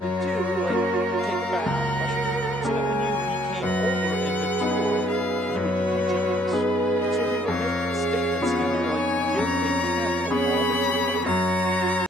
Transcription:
0.00 0.67 F#2 medium
0.00 1.68 F#4 medium
0.00 3.59 A#4 medium
0.00 1.20 C#5 medium
0.70 1.62 A#3 soft
0.70 1.62 C#4 soft
0.70 1.63 A#4 soft
1.18 1.60 F5 medium
1.59 1.67 G#5 soft
1.66 2.61 C#2 medium
1.66 2.67 A#4 medium
1.66 2.66 F#5 medium
2.64 3.59 A#3 soft
2.64 3.59 C#4 soft
2.64 3.16 G#4 medium
2.64 3.59 A#4 soft
2.64 3.62 G#5 medium
3.15 3.63 F#4 medium
3.63 4.57 F#2 medium
3.63 4.14 A#4 medium
3.63 7.45 B4 soft
3.63 5.06 F#5 medium
4.13 5.59 G#4 medium
4.60 5.52 B3 soft
4.60 5.53 D#4 soft
4.60 5.53 G#4 soft
5.09 5.57 F5 medium
5.55 6.50 F#2 medium
5.55 6.54 F#4 medium
5.55 6.55 C#5 medium
6.52 7.44 B3 soft
6.52 7.44 D#4 soft
6.52 7.44 G#4 soft
6.52 7.49 G#4 medium
6.52 7.03 B4 medium
7.01 7.47 D#5 medium
7.47 8.40 F2 medium
7.47 7.93 A#4 medium
7.47 11.22 C#5 medium
7.47 8.57 F5 medium
7.94 8.43 G#4 medium
8.41 9.33 B3 soft
8.41 9.33 C#4 soft
8.41 8.91 F4 medium
8.41 9.33 G#4 soft
8.55 8.66 F#5 medium
8.65 8.75 F5 medium
8.74 8.85 D#5 medium
8.84 8.93 F5 medium
8.89 9.36 D#4 medium
8.89 9.40 G#5 medium
9.35 10.28 F2 medium
9.35 9.85 C#4 medium
9.35 10.27 A#5 medium
9.83 10.28 F4 medium
10.25 11.26 G#4 medium
10.25 10.32 C#6 medium
10.30 11.22 B3 soft
10.30 11.22 C#4 soft
10.30 11.22 G#4 medium
10.30 11.26 B5 loud
11.24 12.06 F#2 medium
11.24 12.06 F#4 medium
11.24 12.06 C#5 medium
11.24 12.06 A#5 loud

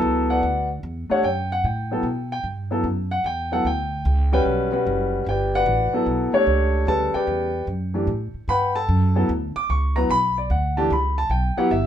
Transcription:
0.00 0.41 C#2 medium
0.00 0.40 F#3 medium
0.00 0.40 B3 medium
0.00 0.40 E4 medium
0.00 0.40 A4 loud
0.00 0.26 E5 medium
0.30 0.68 F#4 medium
0.30 0.68 B4 medium
0.30 0.67 D5 medium
0.30 0.67 F#5 medium
0.43 0.82 D2 medium
0.83 1.08 E2 medium
1.10 1.22 A3 medium
1.10 1.22 D4 medium
1.10 1.22 G4 medium
1.10 1.23 C#5 medium
1.10 1.23 F#5 medium
1.10 muted upright bass stroke soft
1.23 1.62 F#2 medium
1.23 1.50 G5 medium
1.52 1.64 F#5 loud
1.64 2.02 A2 medium
1.64 2.27 G5 medium
1.91 2.03 F#3 medium
1.91 2.03 B3 medium
1.91 2.04 E4 medium
1.91 2.04 A4 medium
2.03 2.42 B2 medium
2.32 2.45 G5 loud
2.44 2.83 G2 medium
2.71 2.83 F#3 medium
2.71 2.83 B3 medium
2.71 2.83 E4 medium
2.71 2.84 A4 medium
2.84 3.23 F#2 medium
3.11 3.24 F#5 loud
3.24 3.64 E2 medium
3.24 3.51 G5 loud
3.52 3.64 F#3 medium
3.52 3.64 B3 medium
3.52 3.64 E4 medium
3.52 3.64 A4 medium
3.52 3.65 F#5 medium
3.65 4.04 D2 medium
3.65 4.29 G5 medium
4.05 4.44 C#2 loud
4.32 4.70 G3 medium
4.32 4.70 C#4 medium
4.32 4.70 F#4 medium
4.32 4.70 B4 loud
4.32 4.41 G5 loud
4.46 4.85 B1 medium
4.72 5.23 G3 medium
4.72 5.24 C#4 medium
4.72 5.24 F#4 medium
4.72 5.24 B4 medium
4.87 5.25 F#1 medium
5.26 5.65 G1 medium
5.26 5.54 G4 medium
5.26 5.54 B4 medium
5.26 5.54 D5 medium
5.26 5.53 G5 medium
5.55 6.04 F#4 medium
5.55 6.04 B4 medium
5.55 6.04 D5 medium
5.55 6.04 F#5 loud
5.66 5.91 A1 loud
5.93 6.31 F#3 medium
5.93 6.31 B3 medium
5.93 6.31 E4 medium
5.93 6.32 A4 medium
5.93 muted upright bass stroke soft
6.06 6.31 B1 medium
6.33 6.84 A3 medium
6.33 6.85 D4 medium
6.33 6.85 G4 medium
6.33 6.85 C#5 medium
6.33 muted upright bass stroke soft
6.47 6.86 C#2 medium
6.87 7.12 D2 medium
6.87 7.49 C#3 medium
6.87 7.49 G3 medium
6.87 7.14 G4 medium
6.87 7.14 A4 medium
6.87 7.13 B4 medium
6.87 7.14 A5 loud
7.14 7.65 G4 medium
7.14 7.64 B4 medium
7.14 7.65 D5 medium
7.14 7.64 G5 medium
7.14 muted upright bass stroke soft
7.27 7.66 E2 medium
7.67 8.07 F#2 medium
7.94 8.06 E3 medium
7.94 8.07 A3 medium
7.94 8.07 D4 medium
7.94 8.07 G4 medium
8.07 8.33 A2 medium
8.34 muted upright bass stroke soft
8.48 8.87 G2 medium
8.48 8.75 B4 medium
8.48 8.75 F#5 medium
8.48 8.75 G5 medium
8.48 8.75 B5 loud
8.75 9.15 A4 medium
8.75 9.25 A5 loud
8.89 9.28 F#2 loud
9.15 9.27 F#3 medium
9.15 9.28 B3 medium
9.15 9.28 E4 medium
9.15 9.28 A4 medium
9.29 9.54 D2 loud
9.56 9.69 D6 loud
9.56 muted upright bass stroke soft
9.69 10.08 C#2 medium
9.69 9.95 C#6 medium
9.96 10.08 F#3 medium
9.96 10.08 B3 medium
9.96 10.08 E4 medium
9.96 10.09 B4 medium
9.96 10.09 A#5 medium
10.10 10.48 B1 medium
10.10 10.36 B5 loud
10.38 10.50 D5 medium
10.50 10.89 D2 loud
10.50 10.76 F#5 medium
10.77 10.89 E3 medium
10.77 10.89 A3 medium
10.77 10.89 D4 medium
10.77 10.89 G4 medium
10.77 10.90 A5 medium
10.90 11.29 C#2 medium
10.90 11.17 B5 medium
11.18 11.30 A5 loud
11.30 11.55 B1 medium
11.30 11.56 G5 medium
11.57 11.69 F#3 medium
11.57 11.69 B3 medium
11.57 11.70 E4 medium
11.57 11.70 G4 medium
11.57 11.70 F#5 loud
11.57 muted upright bass stroke soft
11.71 11.86 G1 medium
11.71 11.86 E5 medium

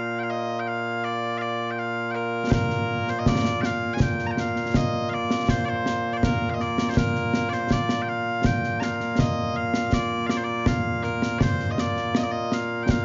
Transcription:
0.00 13.04 A#2 medium
0.00 13.04 A#3 medium
0.00 13.04 F4 medium
0.00 0.19 F5 medium
0.19 0.23 G5 medium
0.23 0.30 F5 medium
0.30 0.60 D#5 medium
0.60 0.67 G5 medium
0.67 1.04 F5 medium
1.04 1.38 D5 medium
1.38 1.71 D5 medium
1.38 1.41 F5 medium
1.71 1.79 G5 medium
1.79 2.11 F5 medium
2.11 2.15 G5 medium
2.15 2.50 A#4 medium
2.50 3.10 A#4 medium
2.50 2.54 C5 medium
2.50 concert bass drum medium
2.50 snare loud
2.70 snare soft
3.07 3.19 C5 medium
3.07 snare soft
3.19 3.28 D#5 medium
3.26 3.61 D5 medium
3.26 concert bass drum medium
3.26 snare medium
3.45 snare medium
3.61 3.65 G5 loud
3.61 snare medium
3.65 3.94 F5 loud
3.94 4.02 G#5 medium
4.00 4.26 G5 loud
4.00 concert bass drum medium
4.00 snare medium
4.19 snare soft
4.26 4.31 A#5 medium
4.31 4.40 G5 medium
4.37 4.77 F5 medium
4.37 snare medium
4.56 snare soft
4.74 5.09 D#5 medium
4.74 concert bass drum medium
4.74 snare medium
5.09 5.14 F5 medium
5.14 5.50 D5 medium
5.31 snare medium
5.48 5.65 C5 medium
5.48 concert bass drum soft
5.48 snare medium
5.65 6.13 C5 loud
5.65 5.69 D5 loud
5.86 snare medium
6.13 6.24 C5 medium
6.13 6.17 D5 medium
6.23 6.50 A#4 medium
6.23 concert bass drum medium
6.23 snare medium
6.50 6.54 F5 medium
6.54 6.61 D#5 medium
6.60 6.89 D5 medium
6.60 snare soft
6.78 snare medium
6.89 6.97 C5 medium
6.97 7.49 A#4 medium
6.97 concert bass drum medium
6.97 snare loud
7.15 snare soft
7.34 snare medium
7.49 7.72 C5 medium
7.49 7.53 D5 medium
7.49 snare soft
7.70 8.02 D5 medium
7.70 concert bass drum soft
7.70 snare medium
7.89 snare medium
8.02 8.09 G5 medium
8.09 8.46 F5 loud
8.44 8.80 G5 medium
8.44 concert bass drum medium
8.44 snare medium
8.64 snare soft
8.80 9.20 F5 medium
8.80 8.83 A#5 medium
8.80 snare medium
9.00 snare soft
9.19 9.56 D#5 medium
9.19 concert bass drum medium
9.19 snare medium
9.56 9.94 F5 medium
9.74 snare medium
9.92 10.26 D5 medium
9.92 concert bass drum soft
9.92 snare medium
10.26 10.37 D5 medium
10.26 10.30 F5 medium
10.26 snare medium
10.37 10.44 C5 medium
10.44 10.67 D5 medium
10.66 11.03 F5 medium
10.66 concert bass drum medium
10.66 snare loud
11.03 11.39 A#4 medium
11.03 snare soft
11.22 snare medium
11.39 11.71 C5 medium
11.39 11.43 D5 medium
11.39 concert bass drum medium
11.39 snare loud
11.59 snare soft
11.71 11.79 D#5 medium
11.78 12.17 D5 medium
11.78 snare medium
11.96 snare soft
12.15 12.23 D#5 medium
12.15 snare medium
12.23 12.31 D5 medium
12.31 12.54 D#5 medium
12.52 12.83 F5 medium
12.52 snare medium
12.83 12.91 G5 medium
12.89 13.04 F5 medium
12.89 concert bass drum medium
12.89 snare loud

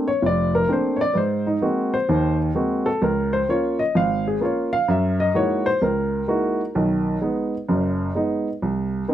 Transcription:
0.08 0.23 C#5 medium
0.22 0.63 F1 medium
0.22 0.54 D5 medium
0.55 0.70 A#4 medium
0.68 1.01 A3 medium
0.68 1.01 A#3 soft
0.68 1.01 C4 soft
0.68 1.01 D4 medium
0.73 1.00 C5 medium
0.96 0.99 C#5 medium
1.01 1.16 D5 loud
1.13 1.56 G#2 medium
1.13 1.17 B4 soft
1.17 1.46 C5 medium
1.47 1.62 D#4 medium
1.62 1.94 G#3 medium
1.62 1.94 A#3 soft
1.62 1.94 C4 soft
1.62 1.94 F#4 medium
1.94 2.36 C5 medium
2.09 2.49 D#2 medium
2.09 2.49 D#3 medium
2.55 2.87 G#3 medium
2.55 2.87 A#3 soft
2.55 2.87 C4 soft
2.55 2.87 F#4 medium
2.86 3.01 A4 medium
3.02 3.42 C#2 medium
3.02 3.32 A#4 medium
3.33 3.48 C5 medium
3.49 3.81 A#3 medium
3.49 3.81 C#4 medium
3.49 3.81 F4 medium
3.49 3.79 C#5 medium
3.79 3.95 D#5 medium
3.95 4.35 G#1 medium
3.95 4.25 F5 medium
4.28 4.42 G#4 medium
4.41 4.73 A#3 medium
4.41 4.73 C#4 soft
4.41 4.74 F4 medium
4.41 4.73 C#5 medium
4.73 4.88 F5 loud
4.88 5.28 F#2 medium
4.88 5.19 E5 medium
5.20 5.35 D#5 medium
5.34 5.67 G#3 medium
5.34 5.67 A#3 medium
5.34 5.67 D#4 soft
5.34 5.67 E4 medium
5.34 5.67 F#4 medium
5.34 5.65 C#5 medium
5.66 5.81 C5 medium
5.82 6.22 C#2 medium
5.82 7.18 A#4 medium
6.28 6.60 G#3 medium
6.28 6.60 A#3 soft
6.28 6.60 D#4 medium
6.28 6.60 E4 soft
6.28 6.60 F#4 medium
6.75 7.15 B1 medium
6.75 7.15 D#3 medium
7.21 7.53 G#3 medium
7.21 7.54 B3 medium
7.21 7.54 D#4 medium
7.68 8.09 F#1 medium
7.68 8.09 F#2 medium
8.15 8.47 G#3 medium
8.15 8.47 B3 soft
8.15 8.48 D#4 medium
8.62 9.02 C2 medium
9.08 9.14 A#3 medium
9.08 9.14 C4 medium
9.08 9.14 D4 medium
9.08 9.14 D#4 medium

